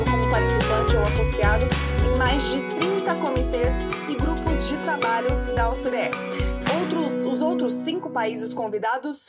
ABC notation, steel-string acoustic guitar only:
X:1
M:4/4
L:1/16
Q:"Swing 16ths" 1/4=109
K:B
V:1 name="Steel-string acoustic guitar"
B,2 C2 F2 B,2 B, C F2 C2 B,2 | [F,G]2 B,2 E2 G2 E2 F G B,2 E2 | [F,C]2 F,2 B,2 C2 B,2 B, C F,2 B,2 | [F,B,D]16 |]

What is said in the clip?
ou como participante ou associado, em mais de 30 comitês e grupos de trabalho da OCDE. Outros, os outros cinco países convidados